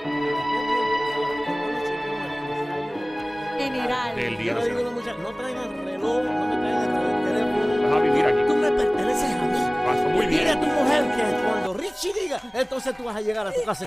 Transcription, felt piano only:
\new Staff \with { instrumentName = "Felt piano" } { \time 6/8 \key gis \minor \tempo 4. = 42 d,4. <f d'>4. | gis,4. <dis' gis'>4. | gis,8 <b fis' gis'>8 <b fis' gis'>8 <b fis' gis'>8 <b fis' gis'>8 <b fis' gis'>8 | gis,8 <b fis' gis'>8 <b fis' gis'>8 <b fis' gis'>8 <b fis' gis'>8 <b fis' gis'>8 | }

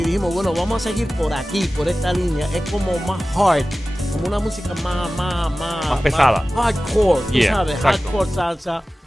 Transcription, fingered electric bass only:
\new Staff \with { instrumentName = "Fingered electric bass" } { \clef bass \time 4/4 \key fis \phrygian \tempo 4 = 114 fis,,8 r16 fis,16 fis,8 r16 b,,16 a,,8 r8 fis,,8 g,,8~ | g,,8 g,,8 r16 g,16 r16 fis,16 r16 g,,16 r16 g,,16 r8 fis,,8 | fis,,8 r16 fis,16 fis,8 r16 d,16 a,,8 r8 fis,,8 e,,8 | fis,,8 fis,,8 r16 fis,16 r16 fis,,16 r16 fis,,16 r16 e,,16 r8 fis,,8 | }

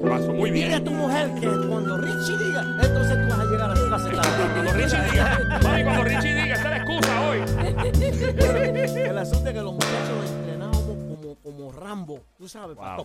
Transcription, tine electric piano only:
\new Staff \with { instrumentName = "Tine electric piano" } { \time 6/8 \key e \phrygian \tempo 4. = 43 << { <e b fis' g' d''>4. <e b fis' g' b'>4. | <a, a g' b' cis''>4. <a, a g' b' dis'' e''>4. | <a, a g' b' dis'' e''>4. <a, a g' b' cis''>4. | <d a f' c'' dis'' e''>4. <d a f' c'' d''>4. | } \\ { <c' a'>16 r2 r8. | r2. | r2. | r2. | } >> }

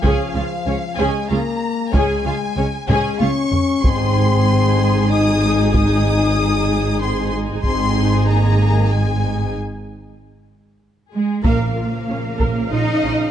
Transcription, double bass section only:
\new Staff \with { instrumentName = "Double bass section" } { \clef bass \time 3/4 \key aes \mixolydian \tempo 4 = 95 des,8 des,8 des,8 des,8 des,8 r8 | des,8 des,8 des,8 des,8 des,8 r8 | aes,,2.~ | aes,,2. |
aes,,2. | r2. | bes,,8 bes,,8 bes,,8 bes,,8 bes,,8 bes,,8 | }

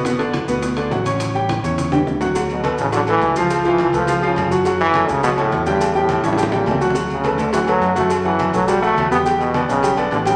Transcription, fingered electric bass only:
\new Staff \with { instrumentName = "Fingered electric bass" } { \clef bass \time 4/4 \key d \major \tempo 4 = 209 g,,4. d,4. a,,4~ | a,,4. e,4. d,4~ | d,4. a,,4. cis,4~ | cis,4. cis,4. fis,4~ |
fis,4. cis,4. e,4~ | e,4. a,,4. d,4~ | d,4. d,4. fis,4~ | fis,4. b,,4. e,4~ |
e,4. b,,4. a,,4 | }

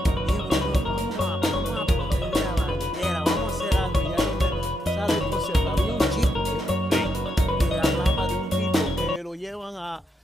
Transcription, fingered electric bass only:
\new Staff \with { instrumentName = "Fingered electric bass" } { \clef bass \time 4/4 \key fis \major \tempo 4 = 131 fis,,4 cis,8. fis,,8 r16 fis,8. fis,,8 r16 | eis,,4 gis,,8. eis,,8 r16 eis,8. eis,,8 r16 | eis,,4 gis,,8. eis,,8 r16 eis,8. eis,,8 r16 | fis,,4 cis,8. fis,,8 r16 fis,8. fis,,8 r16 |
fis,,4 cis,8. fis,,8 r16 fis,8. e,,8 r16 | }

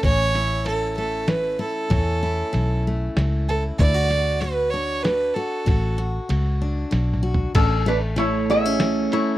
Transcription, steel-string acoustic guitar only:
\new Staff \with { instrumentName = "Steel-string acoustic guitar" } { \time 3/4 \key a \major \tempo 4 = 96 << { cis'8 e'4 a4 e'8 | cis'8 e'4 a4 e'8 | e'16 fis'16 fis'4 d'4 fis'8 | fis'8 fis'4 d'4 fis'8 |
r8 a4 b16 cis'8. a8 | } \\ { a,4 e4 e4 | a,4 e4 e4 | d4 a4 a4 | d4 a4 a4 |
a,4 e4 e4 | } >> }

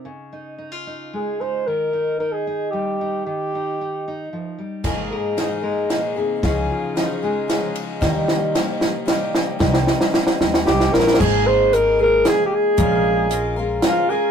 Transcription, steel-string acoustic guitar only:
\new Staff \with { instrumentName = "Steel-string acoustic guitar" } { \time 3/4 \key aes \major \tempo 4 = 113 << { r8 ees'8 ees'16 f'16 ees'4 ees'8 | r8 ees'8 ees'8 ees'4 ees'8 | r8 ees'8 ees'8 ees'4. | bes'8 bes'8 ees'8 bes'4. |
aes'8 f'8 ees'8 aes'4. | r2. | r2. | r2. |
r2. | } \\ { des2 aes4 | ees2 g4 | ees2 f8 g8 | aes,4. aes8 bes,8 c8 |
des4. aes4. | r2. | r2. | r2. |
r2. | } >> }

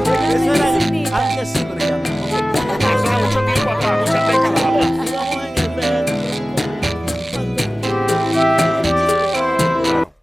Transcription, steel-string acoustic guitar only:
\new Staff \with { instrumentName = "Steel-string acoustic guitar" } { \time 4/4 \key a \minor \tempo 4 = 119 <e g c' e'>4 <e g c' e'>8 <g c' e'>8 r8 <g c' e'>8 <e g c' e'>8 <g c' e'>8 | <b, d gis b e'>4 <b, d gis b e'>8 <gis b e'>8 r8 <gis b e'>8 <d gis b e'>8 <d gis b e'>8 | <e g c' e'>4 <e g c' e'>8 <g c' e'>8 r8 <g c' e'>8 <e g c' e'>8 <g c' e'>8 | <b, d gis b e'>4 <b, d gis b e'>8 <gis b e'>8 r8 <gis b e'>8 <d gis b e'>8 <d gis b e'>8 |
<e g c' e'>8 <g c' e'>8 <e g c' e'>8 <g c' e'>8 r8 <g c' e'>8 <e g c' e'>4 | }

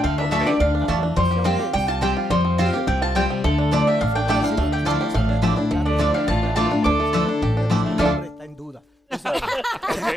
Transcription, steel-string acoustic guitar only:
\new Staff \with { instrumentName = "Steel-string acoustic guitar" } { \time 4/4 \key d \minor \tempo 4 = 211 << { r4 <d a d' f'>8 <d' f'>8 r2 | r4 <f g c' g'>8 <c' g'>8 r4 <f g c' g'>4 | r4 <f g c' g'>8 <c' g'>8 r4 <f g c' g'>4 | r4 <f a d' e'>4 r4 <f a d' e'>8 <d' e'>8 |
r4 <f a d' e'>4 r4 <f a d' e'>8 <d' e'>8 | r4 <f a d' e'>4 r4 <f a d' e'>8 <d' e'>8 | r4 <f a d' e'>8 <d' e'>8 r4 <f a d' e'>4 | <d f a d' e'>8 r2. r8 | } \\ { d2 d4 e4 | f2 c2 | f2 c2 | d2 a,2 |
d2 a,2 | d2 a,2 | d2 a,2 | r1 | } >> }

